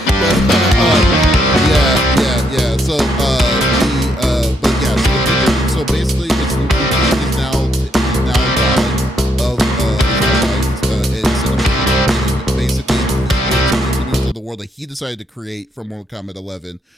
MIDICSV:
0, 0, Header, 1, 4, 480
1, 0, Start_track
1, 0, Key_signature, -3, "minor"
1, 0, Tempo, 412939
1, 109, Time_signature, 4, 2, 24, 8
1, 16643, End_track
2, 0, Start_track
2, 0, Title_t, "Distorted electric guitar"
2, 0, Program_c, 0, 30
2, 78, Note_on_c, 0, 55, 80
2, 90, Note_on_c, 0, 62, 89
2, 97, Note_on_c, 0, 67, 103
2, 321, Note_off_c, 0, 55, 0
2, 327, Note_on_c, 0, 48, 55
2, 333, Note_off_c, 0, 62, 0
2, 335, Note_on_c, 0, 55, 71
2, 336, Note_off_c, 0, 67, 0
2, 530, Note_off_c, 0, 48, 0
2, 534, Note_off_c, 0, 55, 0
2, 568, Note_on_c, 0, 54, 86
2, 581, Note_on_c, 0, 61, 89
2, 588, Note_on_c, 0, 66, 89
2, 812, Note_off_c, 0, 54, 0
2, 818, Note_off_c, 0, 61, 0
2, 821, Note_off_c, 0, 66, 0
2, 822, Note_on_c, 0, 58, 78
2, 831, Note_on_c, 0, 65, 97
2, 835, Note_on_c, 0, 70, 112
2, 1058, Note_off_c, 0, 58, 0
2, 1058, Note_on_c, 0, 53, 82
2, 1063, Note_off_c, 0, 65, 0
2, 1063, Note_on_c, 0, 60, 91
2, 1065, Note_off_c, 0, 70, 0
2, 1078, Note_on_c, 0, 65, 102
2, 1296, Note_off_c, 0, 53, 0
2, 1299, Note_off_c, 0, 60, 0
2, 1301, Note_on_c, 0, 51, 88
2, 1307, Note_off_c, 0, 65, 0
2, 1309, Note_on_c, 0, 58, 88
2, 1319, Note_on_c, 0, 63, 105
2, 1531, Note_off_c, 0, 51, 0
2, 1535, Note_on_c, 0, 48, 90
2, 1538, Note_off_c, 0, 58, 0
2, 1542, Note_on_c, 0, 55, 87
2, 1545, Note_off_c, 0, 63, 0
2, 1550, Note_on_c, 0, 60, 107
2, 1775, Note_off_c, 0, 48, 0
2, 1779, Note_off_c, 0, 55, 0
2, 1783, Note_off_c, 0, 60, 0
2, 1783, Note_on_c, 0, 54, 94
2, 1794, Note_on_c, 0, 61, 102
2, 1802, Note_on_c, 0, 66, 99
2, 2012, Note_off_c, 0, 54, 0
2, 2016, Note_on_c, 0, 48, 80
2, 2024, Note_off_c, 0, 61, 0
2, 2029, Note_off_c, 0, 66, 0
2, 2029, Note_on_c, 0, 55, 84
2, 2034, Note_on_c, 0, 60, 83
2, 2215, Note_off_c, 0, 48, 0
2, 2221, Note_off_c, 0, 55, 0
2, 2224, Note_off_c, 0, 60, 0
2, 2263, Note_on_c, 0, 48, 80
2, 2276, Note_on_c, 0, 55, 76
2, 2283, Note_on_c, 0, 60, 98
2, 2459, Note_off_c, 0, 48, 0
2, 2465, Note_off_c, 0, 55, 0
2, 2469, Note_off_c, 0, 60, 0
2, 3949, Note_on_c, 0, 48, 80
2, 3963, Note_on_c, 0, 55, 81
2, 3972, Note_on_c, 0, 60, 85
2, 4143, Note_off_c, 0, 48, 0
2, 4150, Note_off_c, 0, 55, 0
2, 4154, Note_off_c, 0, 60, 0
2, 4185, Note_on_c, 0, 48, 83
2, 4198, Note_on_c, 0, 55, 91
2, 4204, Note_on_c, 0, 60, 91
2, 4381, Note_off_c, 0, 48, 0
2, 4388, Note_off_c, 0, 55, 0
2, 4390, Note_off_c, 0, 60, 0
2, 5863, Note_on_c, 0, 48, 84
2, 5875, Note_on_c, 0, 55, 91
2, 5886, Note_on_c, 0, 60, 92
2, 6061, Note_off_c, 0, 48, 0
2, 6067, Note_off_c, 0, 55, 0
2, 6072, Note_off_c, 0, 60, 0
2, 6118, Note_on_c, 0, 48, 80
2, 6130, Note_on_c, 0, 55, 78
2, 6135, Note_on_c, 0, 60, 83
2, 6308, Note_off_c, 0, 48, 0
2, 6315, Note_off_c, 0, 55, 0
2, 6317, Note_off_c, 0, 60, 0
2, 7791, Note_on_c, 0, 48, 77
2, 7803, Note_on_c, 0, 55, 94
2, 7811, Note_on_c, 0, 60, 87
2, 7985, Note_off_c, 0, 48, 0
2, 7991, Note_off_c, 0, 55, 0
2, 7995, Note_off_c, 0, 60, 0
2, 8039, Note_on_c, 0, 48, 77
2, 8049, Note_on_c, 0, 55, 98
2, 8061, Note_on_c, 0, 60, 93
2, 8229, Note_off_c, 0, 48, 0
2, 8234, Note_off_c, 0, 55, 0
2, 8240, Note_off_c, 0, 60, 0
2, 9716, Note_on_c, 0, 48, 77
2, 9723, Note_on_c, 0, 55, 83
2, 9730, Note_on_c, 0, 60, 91
2, 9907, Note_off_c, 0, 48, 0
2, 9911, Note_off_c, 0, 55, 0
2, 9915, Note_off_c, 0, 60, 0
2, 9952, Note_on_c, 0, 48, 77
2, 9964, Note_on_c, 0, 55, 87
2, 9967, Note_on_c, 0, 60, 82
2, 10146, Note_off_c, 0, 48, 0
2, 10151, Note_off_c, 0, 55, 0
2, 10153, Note_off_c, 0, 60, 0
2, 11615, Note_on_c, 0, 48, 75
2, 11625, Note_on_c, 0, 55, 84
2, 11633, Note_on_c, 0, 60, 97
2, 11817, Note_off_c, 0, 48, 0
2, 11821, Note_off_c, 0, 55, 0
2, 11826, Note_off_c, 0, 60, 0
2, 11870, Note_on_c, 0, 48, 79
2, 11877, Note_on_c, 0, 55, 86
2, 11888, Note_on_c, 0, 60, 107
2, 12064, Note_off_c, 0, 48, 0
2, 12067, Note_off_c, 0, 55, 0
2, 12073, Note_off_c, 0, 60, 0
2, 13541, Note_on_c, 0, 48, 91
2, 13555, Note_on_c, 0, 55, 89
2, 13559, Note_on_c, 0, 60, 92
2, 13739, Note_off_c, 0, 48, 0
2, 13746, Note_off_c, 0, 55, 0
2, 13748, Note_off_c, 0, 60, 0
2, 13786, Note_on_c, 0, 48, 84
2, 13795, Note_on_c, 0, 55, 94
2, 13801, Note_on_c, 0, 60, 86
2, 13981, Note_off_c, 0, 48, 0
2, 13986, Note_off_c, 0, 55, 0
2, 13989, Note_off_c, 0, 60, 0
2, 15463, Note_on_c, 0, 48, 80
2, 15471, Note_on_c, 0, 55, 91
2, 15478, Note_on_c, 0, 60, 93
2, 15659, Note_off_c, 0, 48, 0
2, 15663, Note_off_c, 0, 55, 0
2, 15667, Note_off_c, 0, 60, 0
2, 15700, Note_on_c, 0, 48, 86
2, 15714, Note_on_c, 0, 55, 91
2, 15724, Note_on_c, 0, 60, 90
2, 15898, Note_off_c, 0, 48, 0
2, 15905, Note_off_c, 0, 55, 0
2, 15910, Note_off_c, 0, 60, 0
2, 16643, End_track
3, 0, Start_track
3, 0, Title_t, "Picked electric bass"
3, 0, Program_c, 1, 34
3, 107, Note_on_c, 1, 43, 92
3, 331, Note_off_c, 1, 43, 0
3, 349, Note_on_c, 1, 36, 72
3, 567, Note_off_c, 1, 36, 0
3, 574, Note_on_c, 1, 42, 94
3, 805, Note_off_c, 1, 42, 0
3, 827, Note_on_c, 1, 46, 83
3, 1051, Note_off_c, 1, 46, 0
3, 1064, Note_on_c, 1, 41, 80
3, 1290, Note_off_c, 1, 41, 0
3, 1301, Note_on_c, 1, 39, 93
3, 1528, Note_off_c, 1, 39, 0
3, 1553, Note_on_c, 1, 36, 86
3, 1775, Note_off_c, 1, 36, 0
3, 1785, Note_on_c, 1, 42, 78
3, 2010, Note_off_c, 1, 42, 0
3, 2037, Note_on_c, 1, 36, 82
3, 2206, Note_off_c, 1, 36, 0
3, 2267, Note_on_c, 1, 36, 77
3, 2440, Note_off_c, 1, 36, 0
3, 2506, Note_on_c, 1, 36, 74
3, 2852, Note_off_c, 1, 36, 0
3, 2989, Note_on_c, 1, 36, 80
3, 3334, Note_off_c, 1, 36, 0
3, 3473, Note_on_c, 1, 36, 83
3, 3645, Note_off_c, 1, 36, 0
3, 3703, Note_on_c, 1, 36, 75
3, 3878, Note_off_c, 1, 36, 0
3, 3950, Note_on_c, 1, 36, 85
3, 4123, Note_off_c, 1, 36, 0
3, 4195, Note_on_c, 1, 36, 66
3, 4366, Note_off_c, 1, 36, 0
3, 4447, Note_on_c, 1, 36, 80
3, 4786, Note_off_c, 1, 36, 0
3, 4917, Note_on_c, 1, 36, 84
3, 5260, Note_off_c, 1, 36, 0
3, 5392, Note_on_c, 1, 36, 88
3, 5565, Note_off_c, 1, 36, 0
3, 5626, Note_on_c, 1, 36, 82
3, 5801, Note_off_c, 1, 36, 0
3, 5875, Note_on_c, 1, 36, 87
3, 6047, Note_off_c, 1, 36, 0
3, 6115, Note_on_c, 1, 36, 62
3, 6287, Note_off_c, 1, 36, 0
3, 6362, Note_on_c, 1, 36, 74
3, 6703, Note_off_c, 1, 36, 0
3, 6847, Note_on_c, 1, 36, 82
3, 7187, Note_off_c, 1, 36, 0
3, 7320, Note_on_c, 1, 36, 85
3, 7490, Note_off_c, 1, 36, 0
3, 7556, Note_on_c, 1, 36, 67
3, 7728, Note_off_c, 1, 36, 0
3, 7794, Note_on_c, 1, 36, 77
3, 7967, Note_off_c, 1, 36, 0
3, 8026, Note_on_c, 1, 36, 66
3, 8202, Note_off_c, 1, 36, 0
3, 8270, Note_on_c, 1, 36, 81
3, 8616, Note_off_c, 1, 36, 0
3, 8755, Note_on_c, 1, 36, 80
3, 9099, Note_off_c, 1, 36, 0
3, 9234, Note_on_c, 1, 36, 83
3, 9406, Note_off_c, 1, 36, 0
3, 9468, Note_on_c, 1, 36, 73
3, 9643, Note_off_c, 1, 36, 0
3, 9707, Note_on_c, 1, 36, 92
3, 9882, Note_off_c, 1, 36, 0
3, 9943, Note_on_c, 1, 36, 71
3, 10119, Note_off_c, 1, 36, 0
3, 10183, Note_on_c, 1, 36, 83
3, 10531, Note_off_c, 1, 36, 0
3, 10668, Note_on_c, 1, 36, 83
3, 11014, Note_off_c, 1, 36, 0
3, 11137, Note_on_c, 1, 36, 75
3, 11315, Note_off_c, 1, 36, 0
3, 11379, Note_on_c, 1, 36, 82
3, 11556, Note_off_c, 1, 36, 0
3, 11630, Note_on_c, 1, 36, 94
3, 11803, Note_off_c, 1, 36, 0
3, 11860, Note_on_c, 1, 36, 80
3, 12037, Note_off_c, 1, 36, 0
3, 12106, Note_on_c, 1, 36, 82
3, 12453, Note_off_c, 1, 36, 0
3, 12583, Note_on_c, 1, 36, 80
3, 12931, Note_off_c, 1, 36, 0
3, 13059, Note_on_c, 1, 36, 83
3, 13236, Note_off_c, 1, 36, 0
3, 13305, Note_on_c, 1, 36, 76
3, 13480, Note_off_c, 1, 36, 0
3, 13555, Note_on_c, 1, 36, 89
3, 13726, Note_off_c, 1, 36, 0
3, 13789, Note_on_c, 1, 36, 78
3, 13962, Note_off_c, 1, 36, 0
3, 14022, Note_on_c, 1, 36, 87
3, 14370, Note_off_c, 1, 36, 0
3, 14495, Note_on_c, 1, 36, 82
3, 14845, Note_off_c, 1, 36, 0
3, 14984, Note_on_c, 1, 36, 88
3, 15159, Note_off_c, 1, 36, 0
3, 15221, Note_on_c, 1, 36, 73
3, 15397, Note_off_c, 1, 36, 0
3, 15467, Note_on_c, 1, 36, 87
3, 15641, Note_off_c, 1, 36, 0
3, 15698, Note_on_c, 1, 36, 69
3, 15875, Note_off_c, 1, 36, 0
3, 15939, Note_on_c, 1, 36, 81
3, 16287, Note_off_c, 1, 36, 0
3, 16418, Note_on_c, 1, 36, 79
3, 16643, Note_off_c, 1, 36, 0
3, 16643, End_track
4, 0, Start_track
4, 0, Title_t, "Drums"
4, 106, Note_on_c, 9, 51, 92
4, 107, Note_on_c, 9, 36, 103
4, 222, Note_off_c, 9, 51, 0
4, 223, Note_off_c, 9, 36, 0
4, 353, Note_on_c, 9, 51, 70
4, 367, Note_on_c, 9, 38, 31
4, 470, Note_off_c, 9, 51, 0
4, 484, Note_off_c, 9, 38, 0
4, 602, Note_on_c, 9, 51, 86
4, 616, Note_on_c, 9, 38, 97
4, 718, Note_off_c, 9, 51, 0
4, 732, Note_off_c, 9, 38, 0
4, 832, Note_on_c, 9, 36, 106
4, 842, Note_on_c, 9, 51, 68
4, 948, Note_off_c, 9, 36, 0
4, 959, Note_off_c, 9, 51, 0
4, 1090, Note_on_c, 9, 38, 58
4, 1193, Note_on_c, 9, 36, 50
4, 1207, Note_off_c, 9, 38, 0
4, 1310, Note_off_c, 9, 36, 0
4, 1435, Note_on_c, 9, 36, 69
4, 1552, Note_off_c, 9, 36, 0
4, 1555, Note_on_c, 9, 36, 86
4, 1671, Note_off_c, 9, 36, 0
4, 1814, Note_on_c, 9, 38, 79
4, 1928, Note_on_c, 9, 43, 78
4, 1930, Note_off_c, 9, 38, 0
4, 2037, Note_on_c, 9, 36, 99
4, 2044, Note_off_c, 9, 43, 0
4, 2047, Note_on_c, 9, 42, 73
4, 2153, Note_off_c, 9, 36, 0
4, 2164, Note_off_c, 9, 42, 0
4, 2285, Note_on_c, 9, 42, 61
4, 2401, Note_off_c, 9, 42, 0
4, 2520, Note_on_c, 9, 42, 80
4, 2534, Note_on_c, 9, 38, 106
4, 2636, Note_off_c, 9, 42, 0
4, 2650, Note_off_c, 9, 38, 0
4, 2768, Note_on_c, 9, 42, 53
4, 2884, Note_off_c, 9, 42, 0
4, 3005, Note_on_c, 9, 42, 78
4, 3121, Note_off_c, 9, 42, 0
4, 3242, Note_on_c, 9, 42, 62
4, 3358, Note_off_c, 9, 42, 0
4, 3476, Note_on_c, 9, 42, 83
4, 3490, Note_on_c, 9, 38, 102
4, 3593, Note_off_c, 9, 42, 0
4, 3606, Note_off_c, 9, 38, 0
4, 3714, Note_on_c, 9, 42, 51
4, 3830, Note_off_c, 9, 42, 0
4, 3946, Note_on_c, 9, 42, 81
4, 3953, Note_on_c, 9, 36, 105
4, 4062, Note_off_c, 9, 42, 0
4, 4070, Note_off_c, 9, 36, 0
4, 4195, Note_on_c, 9, 42, 65
4, 4311, Note_off_c, 9, 42, 0
4, 4326, Note_on_c, 9, 38, 25
4, 4422, Note_on_c, 9, 42, 76
4, 4436, Note_off_c, 9, 38, 0
4, 4436, Note_on_c, 9, 38, 100
4, 4539, Note_off_c, 9, 42, 0
4, 4553, Note_off_c, 9, 38, 0
4, 4673, Note_on_c, 9, 42, 56
4, 4789, Note_off_c, 9, 42, 0
4, 4910, Note_on_c, 9, 42, 74
4, 5026, Note_off_c, 9, 42, 0
4, 5150, Note_on_c, 9, 42, 61
4, 5266, Note_off_c, 9, 42, 0
4, 5398, Note_on_c, 9, 42, 74
4, 5412, Note_on_c, 9, 38, 95
4, 5514, Note_off_c, 9, 42, 0
4, 5528, Note_off_c, 9, 38, 0
4, 5639, Note_on_c, 9, 42, 48
4, 5756, Note_off_c, 9, 42, 0
4, 5769, Note_on_c, 9, 38, 28
4, 5866, Note_on_c, 9, 42, 70
4, 5876, Note_on_c, 9, 36, 101
4, 5885, Note_off_c, 9, 38, 0
4, 5983, Note_off_c, 9, 42, 0
4, 5992, Note_off_c, 9, 36, 0
4, 6111, Note_on_c, 9, 42, 58
4, 6227, Note_off_c, 9, 42, 0
4, 6350, Note_on_c, 9, 42, 80
4, 6364, Note_on_c, 9, 38, 102
4, 6467, Note_off_c, 9, 42, 0
4, 6481, Note_off_c, 9, 38, 0
4, 6606, Note_on_c, 9, 42, 53
4, 6723, Note_off_c, 9, 42, 0
4, 6834, Note_on_c, 9, 42, 73
4, 6950, Note_off_c, 9, 42, 0
4, 7082, Note_on_c, 9, 42, 62
4, 7198, Note_off_c, 9, 42, 0
4, 7321, Note_on_c, 9, 42, 81
4, 7335, Note_on_c, 9, 38, 106
4, 7438, Note_off_c, 9, 42, 0
4, 7452, Note_off_c, 9, 38, 0
4, 7556, Note_on_c, 9, 42, 52
4, 7672, Note_off_c, 9, 42, 0
4, 7797, Note_on_c, 9, 42, 75
4, 7798, Note_on_c, 9, 36, 106
4, 7913, Note_off_c, 9, 42, 0
4, 7914, Note_off_c, 9, 36, 0
4, 8035, Note_on_c, 9, 42, 62
4, 8152, Note_off_c, 9, 42, 0
4, 8169, Note_on_c, 9, 38, 30
4, 8266, Note_on_c, 9, 42, 76
4, 8280, Note_off_c, 9, 38, 0
4, 8280, Note_on_c, 9, 38, 109
4, 8382, Note_off_c, 9, 42, 0
4, 8396, Note_off_c, 9, 38, 0
4, 8512, Note_on_c, 9, 42, 57
4, 8629, Note_off_c, 9, 42, 0
4, 8749, Note_on_c, 9, 42, 72
4, 8865, Note_off_c, 9, 42, 0
4, 8991, Note_on_c, 9, 42, 54
4, 9107, Note_off_c, 9, 42, 0
4, 9229, Note_on_c, 9, 42, 72
4, 9243, Note_on_c, 9, 38, 104
4, 9346, Note_off_c, 9, 42, 0
4, 9360, Note_off_c, 9, 38, 0
4, 9466, Note_on_c, 9, 42, 49
4, 9582, Note_off_c, 9, 42, 0
4, 9700, Note_on_c, 9, 42, 80
4, 9711, Note_on_c, 9, 36, 103
4, 9816, Note_off_c, 9, 42, 0
4, 9827, Note_off_c, 9, 36, 0
4, 9957, Note_on_c, 9, 42, 57
4, 10074, Note_off_c, 9, 42, 0
4, 10189, Note_on_c, 9, 42, 68
4, 10203, Note_on_c, 9, 38, 95
4, 10306, Note_off_c, 9, 42, 0
4, 10320, Note_off_c, 9, 38, 0
4, 10439, Note_on_c, 9, 42, 58
4, 10555, Note_off_c, 9, 42, 0
4, 10676, Note_on_c, 9, 42, 73
4, 10792, Note_off_c, 9, 42, 0
4, 10908, Note_on_c, 9, 42, 61
4, 11024, Note_off_c, 9, 42, 0
4, 11156, Note_on_c, 9, 42, 84
4, 11170, Note_on_c, 9, 38, 107
4, 11272, Note_off_c, 9, 42, 0
4, 11286, Note_off_c, 9, 38, 0
4, 11389, Note_on_c, 9, 42, 56
4, 11505, Note_off_c, 9, 42, 0
4, 11632, Note_on_c, 9, 42, 89
4, 11633, Note_on_c, 9, 36, 97
4, 11748, Note_off_c, 9, 42, 0
4, 11750, Note_off_c, 9, 36, 0
4, 11876, Note_on_c, 9, 42, 59
4, 11992, Note_off_c, 9, 42, 0
4, 12011, Note_on_c, 9, 38, 29
4, 12111, Note_on_c, 9, 42, 83
4, 12125, Note_off_c, 9, 38, 0
4, 12125, Note_on_c, 9, 38, 108
4, 12228, Note_off_c, 9, 42, 0
4, 12241, Note_off_c, 9, 38, 0
4, 12351, Note_on_c, 9, 42, 66
4, 12467, Note_off_c, 9, 42, 0
4, 12592, Note_on_c, 9, 42, 81
4, 12708, Note_off_c, 9, 42, 0
4, 12831, Note_on_c, 9, 42, 67
4, 12947, Note_off_c, 9, 42, 0
4, 13074, Note_on_c, 9, 42, 76
4, 13088, Note_on_c, 9, 38, 103
4, 13190, Note_off_c, 9, 42, 0
4, 13204, Note_off_c, 9, 38, 0
4, 13324, Note_on_c, 9, 42, 50
4, 13440, Note_off_c, 9, 42, 0
4, 13459, Note_on_c, 9, 38, 30
4, 13555, Note_on_c, 9, 36, 110
4, 13557, Note_on_c, 9, 42, 69
4, 13576, Note_off_c, 9, 38, 0
4, 13671, Note_off_c, 9, 36, 0
4, 13673, Note_off_c, 9, 42, 0
4, 13798, Note_on_c, 9, 42, 55
4, 13914, Note_off_c, 9, 42, 0
4, 14041, Note_on_c, 9, 42, 67
4, 14055, Note_on_c, 9, 38, 94
4, 14157, Note_off_c, 9, 42, 0
4, 14171, Note_off_c, 9, 38, 0
4, 14274, Note_on_c, 9, 42, 56
4, 14390, Note_off_c, 9, 42, 0
4, 14508, Note_on_c, 9, 42, 63
4, 14624, Note_off_c, 9, 42, 0
4, 14751, Note_on_c, 9, 42, 55
4, 14867, Note_off_c, 9, 42, 0
4, 14976, Note_on_c, 9, 42, 79
4, 14990, Note_on_c, 9, 38, 97
4, 15093, Note_off_c, 9, 42, 0
4, 15107, Note_off_c, 9, 38, 0
4, 15216, Note_on_c, 9, 42, 54
4, 15332, Note_off_c, 9, 42, 0
4, 15461, Note_on_c, 9, 42, 81
4, 15468, Note_on_c, 9, 36, 101
4, 15578, Note_off_c, 9, 42, 0
4, 15584, Note_off_c, 9, 36, 0
4, 15708, Note_on_c, 9, 42, 64
4, 15824, Note_off_c, 9, 42, 0
4, 15949, Note_on_c, 9, 42, 73
4, 15963, Note_on_c, 9, 38, 107
4, 16065, Note_off_c, 9, 42, 0
4, 16079, Note_off_c, 9, 38, 0
4, 16191, Note_on_c, 9, 42, 66
4, 16308, Note_off_c, 9, 42, 0
4, 16439, Note_on_c, 9, 42, 73
4, 16555, Note_off_c, 9, 42, 0
4, 16643, End_track
0, 0, End_of_file